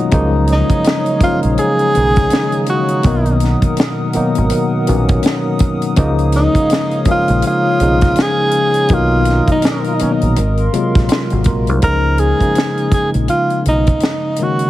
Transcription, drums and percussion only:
0.11 kick, closed hi-hat
0.47 closed hi-hat
0.51 snare
0.70 kick, closed hi-hat
0.84 snare, closed hi-hat
1.06 closed hi-hat
1.21 kick, closed hi-hat
1.43 closed hi-hat
1.58 closed hi-hat
1.79 closed hi-hat
1.95 closed hi-hat
2.16 kick, snare, closed hi-hat
2.30 snare, closed hi-hat
2.52 closed hi-hat
2.66 closed hi-hat
2.88 closed hi-hat
3.03 kick, closed hi-hat
3.25 closed hi-hat
3.40 closed hi-hat
3.44 snare
3.62 kick, closed hi-hat
3.77 snare, closed hi-hat
4.13 closed hi-hat
4.35 closed hi-hat
4.50 closed hi-hat
4.87 closed hi-hat
5.08 kick, closed hi-hat
5.23 snare, closed hi-hat
5.59 kick, closed hi-hat
5.82 closed hi-hat
5.96 kick, closed hi-hat
6.19 closed hi-hat
6.32 closed hi-hat
6.36 snare
6.55 kick, closed hi-hat
6.70 snare, closed hi-hat
6.91 closed hi-hat
7.05 kick, closed hi-hat
7.28 closed hi-hat
7.42 closed hi-hat
7.80 closed hi-hat
8.01 kick, snare, closed hi-hat
8.16 snare, closed hi-hat
8.51 closed hi-hat
8.74 closed hi-hat
8.89 kick, closed hi-hat
9.25 closed hi-hat
9.29 snare
9.48 kick, closed hi-hat
9.62 snare, closed hi-hat
9.84 closed hi-hat
9.99 closed hi-hat
10.21 closed hi-hat
10.36 closed hi-hat
10.57 closed hi-hat
10.74 closed hi-hat
10.95 kick, snare, closed hi-hat
11.09 snare, closed hi-hat
11.30 closed hi-hat
11.44 kick, closed hi-hat
11.67 closed hi-hat
11.82 kick, closed hi-hat
12.18 closed hi-hat
12.41 kick, closed hi-hat
12.55 snare, closed hi-hat
12.77 closed hi-hat
12.92 kick, closed hi-hat
13.14 closed hi-hat
13.28 closed hi-hat
13.50 closed hi-hat
13.66 closed hi-hat
13.87 kick, closed hi-hat
14.00 snare, closed hi-hat
14.36 closed hi-hat
14.59 closed hi-hat

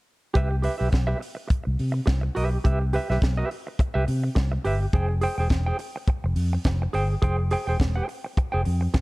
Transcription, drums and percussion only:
0.35 kick, closed hi-hat
0.63 open hi-hat
0.92 kick, snare, closed hi-hat
1.22 open hi-hat
1.50 kick, closed hi-hat
1.79 open hi-hat
2.07 kick, snare, closed hi-hat
2.36 open hi-hat
2.65 kick, closed hi-hat
2.93 open hi-hat
3.11 snare
3.22 kick, snare, closed hi-hat
3.51 open hi-hat
3.79 kick, closed hi-hat
4.08 open hi-hat
4.36 kick, snare, closed hi-hat
4.65 open hi-hat
4.93 kick, closed hi-hat
5.21 open hi-hat
5.50 kick, snare, closed hi-hat
5.79 open hi-hat
6.08 kick, closed hi-hat
6.36 open hi-hat
6.64 kick, snare, closed hi-hat
6.94 open hi-hat
7.22 kick, closed hi-hat
7.51 open hi-hat
7.80 kick, snare, closed hi-hat
8.09 open hi-hat
8.37 kick, closed hi-hat
8.65 open hi-hat
8.94 kick, snare, closed hi-hat

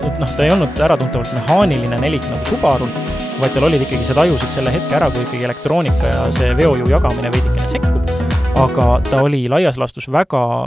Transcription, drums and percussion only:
0.03 closed hi-hat
0.15 closed hi-hat
0.27 open hi-hat
0.39 closed hi-hat
0.51 clap, closed hi-hat
0.64 closed hi-hat
0.76 open hi-hat
0.88 closed hi-hat
1.00 closed hi-hat
1.13 closed hi-hat
1.25 open hi-hat
1.37 clap, closed hi-hat
1.49 clap, closed hi-hat
1.73 open hi-hat
1.86 closed hi-hat
1.98 closed hi-hat
2.10 closed hi-hat
2.22 open hi-hat
2.35 closed hi-hat
2.46 clap, closed hi-hat
2.59 closed hi-hat
2.71 open hi-hat
2.83 closed hi-hat
2.95 closed hi-hat
3.07 clap, closed hi-hat
3.20 open hi-hat
3.32 closed hi-hat
3.44 clap, closed hi-hat
3.69 open hi-hat
3.81 closed hi-hat
3.93 closed hi-hat
4.05 closed hi-hat
4.17 open hi-hat
4.30 closed hi-hat
4.42 clap, closed hi-hat
4.54 closed hi-hat
4.66 open hi-hat
4.78 closed hi-hat
4.90 closed hi-hat
5.03 closed hi-hat
5.15 open hi-hat
5.27 clap, closed hi-hat
5.88 kick, closed hi-hat, crash
6.00 closed hi-hat, cowbell
6.12 open hi-hat, high woodblock
6.25 closed hi-hat
6.37 kick, clap, closed hi-hat
6.49 closed hi-hat, high woodblock
6.61 open hi-hat
6.74 closed hi-hat
6.86 kick, closed hi-hat
6.98 closed hi-hat, high woodblock
7.10 open hi-hat
7.22 closed hi-hat
7.34 kick, clap, closed hi-hat
7.47 closed hi-hat, high woodblock
7.59 open hi-hat
7.71 closed hi-hat, high conga
7.83 kick, closed hi-hat, high woodblock
7.95 closed hi-hat
8.07 open hi-hat
8.20 closed hi-hat
8.32 kick, clap, closed hi-hat, high woodblock
8.44 closed hi-hat
8.56 open hi-hat, high conga
8.69 closed hi-hat
8.81 kick, closed hi-hat, high woodblock
8.93 closed hi-hat
9.05 open hi-hat
9.17 closed hi-hat, high woodblock

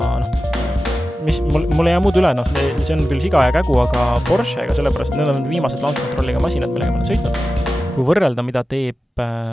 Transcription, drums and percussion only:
0.01 closed hi-hat
0.23 closed hi-hat
0.33 kick
0.44 closed hi-hat
0.54 snare, clap
0.65 open hi-hat
0.76 kick
0.86 snare, clap, closed hi-hat
1.29 kick, closed hi-hat
1.50 kick, closed hi-hat
1.71 kick, closed hi-hat
1.93 closed hi-hat
2.03 kick
2.14 closed hi-hat
2.35 open hi-hat
2.46 kick, cross-stick
2.56 snare, clap, closed hi-hat
2.78 kick, closed hi-hat
2.99 kick, closed hi-hat
3.20 closed hi-hat
3.42 closed hi-hat
3.63 closed hi-hat
3.74 kick
3.84 closed hi-hat
3.94 snare, clap
4.05 closed hi-hat
4.16 kick, cross-stick
4.26 snare, clap, closed hi-hat
4.69 kick, closed hi-hat
4.75 closed hi-hat
4.80 closed hi-hat
4.85 closed hi-hat
4.91 kick, closed hi-hat
5.12 closed hi-hat
5.33 closed hi-hat
5.54 closed hi-hat
5.76 open hi-hat
5.86 cross-stick
5.97 snare, clap, closed hi-hat
6.18 kick, closed hi-hat
6.39 kick, closed hi-hat
6.61 closed hi-hat
6.82 closed hi-hat
7.03 closed hi-hat
7.14 kick
7.25 closed hi-hat
7.35 snare, clap
7.46 closed hi-hat
7.56 kick, cross-stick
7.67 snare, clap, closed hi-hat

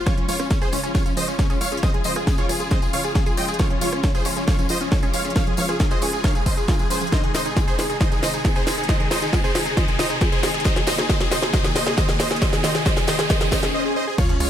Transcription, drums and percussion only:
0.06 kick, cross-stick, snare, closed hi-hat, tambourine
0.18 closed hi-hat
0.29 open hi-hat, tambourine
0.40 cross-stick, closed hi-hat, tambourine
0.51 kick, snare, closed hi-hat, tambourine
0.62 closed hi-hat, tambourine
0.73 open hi-hat, tambourine
0.84 closed hi-hat, tambourine
0.95 kick, snare, closed hi-hat, tambourine
1.06 closed hi-hat, tambourine
1.17 open hi-hat, tambourine
1.28 closed hi-hat, tambourine
1.39 kick, snare, closed hi-hat, tambourine
1.50 closed hi-hat, tambourine
1.61 open hi-hat, tambourine
1.72 closed hi-hat, tambourine
1.77 closed hi-hat
1.83 kick, cross-stick, snare, closed hi-hat, tambourine
1.94 closed hi-hat
2.04 open hi-hat, tambourine
2.16 cross-stick, closed hi-hat, tambourine
2.27 kick, snare, closed hi-hat, tambourine
2.38 closed hi-hat, tambourine
2.49 open hi-hat, tambourine
2.60 closed hi-hat, tambourine
2.71 kick, snare, closed hi-hat, tambourine
2.82 closed hi-hat, tambourine
2.93 open hi-hat, tambourine
3.04 closed hi-hat, tambourine
3.15 kick, snare, closed hi-hat, tambourine
3.26 closed hi-hat, tambourine
3.37 open hi-hat, tambourine
3.48 closed hi-hat, tambourine
3.54 closed hi-hat
3.59 kick, cross-stick, snare, closed hi-hat, tambourine
3.70 closed hi-hat
3.81 open hi-hat, tambourine
3.93 cross-stick, closed hi-hat, tambourine
4.03 kick, snare, closed hi-hat, tambourine
4.15 closed hi-hat, tambourine
4.25 open hi-hat, tambourine
4.37 closed hi-hat, tambourine
4.48 kick, snare, closed hi-hat, tambourine
4.59 closed hi-hat, tambourine
4.69 open hi-hat, tambourine
4.81 tambourine
4.92 kick, snare, closed hi-hat, tambourine
5.02 closed hi-hat, tambourine
5.13 open hi-hat, tambourine
5.25 closed hi-hat, tambourine
5.30 closed hi-hat
5.36 kick, cross-stick, snare, closed hi-hat, tambourine
5.47 closed hi-hat
5.57 open hi-hat, tambourine
5.69 cross-stick, closed hi-hat, tambourine
5.80 kick, snare, closed hi-hat, tambourine
5.91 closed hi-hat, tambourine
6.02 open hi-hat, tambourine
6.13 closed hi-hat, tambourine
6.24 kick, snare, closed hi-hat, tambourine
6.35 closed hi-hat, tambourine
6.46 kick, open hi-hat, tambourine
6.57 closed hi-hat, tambourine
6.68 kick, snare, closed hi-hat, tambourine
6.79 closed hi-hat, tambourine
6.90 open hi-hat, tambourine
7.01 closed hi-hat, tambourine
7.07 closed hi-hat
7.12 kick, snare, closed hi-hat, tambourine
7.24 closed hi-hat
7.34 snare, open hi-hat, tambourine
7.46 closed hi-hat, tambourine
7.57 kick, snare, closed hi-hat, tambourine
7.68 closed hi-hat, tambourine
7.79 snare, open hi-hat, tambourine
7.90 closed hi-hat, tambourine
8.01 kick, snare, closed hi-hat, tambourine
8.12 closed hi-hat, tambourine
8.23 snare, open hi-hat, tambourine
8.33 closed hi-hat, tambourine
8.45 kick, snare, closed hi-hat, tambourine
8.55 closed hi-hat, tambourine
8.67 snare, open hi-hat, tambourine
8.78 closed hi-hat, tambourine
8.83 closed hi-hat
8.89 kick, snare, closed hi-hat, tambourine
9.00 closed hi-hat
9.11 snare, open hi-hat, tambourine
9.22 closed hi-hat, tambourine
9.33 kick, snare, closed hi-hat, tambourine
9.44 closed hi-hat, tambourine
9.55 snare, open hi-hat, tambourine
9.66 closed hi-hat, tambourine
9.77 kick, snare, closed hi-hat, tambourine
9.88 closed hi-hat, tambourine
9.99 snare, open hi-hat, tambourine
10.10 closed hi-hat, tambourine
10.21 kick, snare, closed hi-hat, tambourine
10.32 closed hi-hat, tambourine
10.43 snare, open hi-hat, tambourine
10.54 closed hi-hat, tambourine
10.60 closed hi-hat
10.64 kick, snare, closed hi-hat, tambourine
10.76 snare, closed hi-hat
10.87 snare, open hi-hat, tambourine
10.98 snare, closed hi-hat, tambourine
11.09 kick, snare, closed hi-hat, tambourine
11.20 snare, closed hi-hat, tambourine
11.31 snare, open hi-hat, tambourine
11.42 snare, closed hi-hat, tambourine
11.53 kick, snare, closed hi-hat, tambourine
11.65 snare, closed hi-hat, tambourine
11.76 snare, open hi-hat, tambourine
11.87 snare, closed hi-hat, tambourine
11.98 kick, snare, closed hi-hat, tambourine
12.09 snare, closed hi-hat, tambourine
12.20 snare, open hi-hat, tambourine
12.31 snare, closed hi-hat, tambourine
12.36 closed hi-hat
12.42 kick, snare, closed hi-hat, tambourine
12.53 snare, closed hi-hat, tambourine
12.64 snare, open hi-hat, tambourine
12.75 snare, closed hi-hat, tambourine
12.86 kick, snare, closed hi-hat, tambourine
12.97 snare, closed hi-hat, tambourine
13.08 snare, open hi-hat, tambourine
13.19 snare, closed hi-hat, tambourine
13.30 kick, snare, closed hi-hat, tambourine
13.41 snare, closed hi-hat, tambourine
13.52 kick, snare, open hi-hat, tambourine
13.63 snare, closed hi-hat, tambourine
14.18 kick, cross-stick, closed hi-hat, crash, tambourine
14.29 closed hi-hat
14.40 open hi-hat, ride, tambourine

